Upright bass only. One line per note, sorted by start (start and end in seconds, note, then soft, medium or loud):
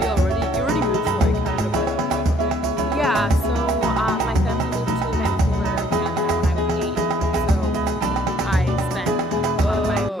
0.02 0.13 C#2 medium
0.16 0.38 F#1 loud
0.54 0.65 A1 medium
0.69 0.91 B1 medium
1.06 1.18 F#2 medium
1.20 1.59 B1 medium
1.58 1.70 G#2 loud
1.73 1.95 C#2 medium
2.10 2.22 C#2 medium
2.25 2.58 C#3 medium
2.63 2.74 C#2 medium
2.77 2.99 C#2 medium
3.15 3.27 G#1 medium
3.30 3.74 C#2 loud
3.83 4.04 B1 medium
4.20 4.31 B1 medium
4.35 4.68 B2 medium
4.72 4.84 B1 medium
4.87 5.09 B1 medium
5.24 5.36 F#2 medium
5.39 5.84 B1 medium
5.92 6.14 E2 medium
6.29 6.41 E2 medium
6.44 6.77 E3 medium
6.82 6.93 E2 medium
6.96 7.18 E2 medium
7.34 7.46 B1 medium
7.49 7.93 C#2 loud
8.01 8.23 B1 medium
8.39 8.50 B1 medium
8.53 8.86 B2 medium
8.91 9.02 B1 medium
9.06 9.28 E2 medium
9.31 9.55 E1 medium
9.59 9.82 F#1 medium
9.84 10.07 G#1 medium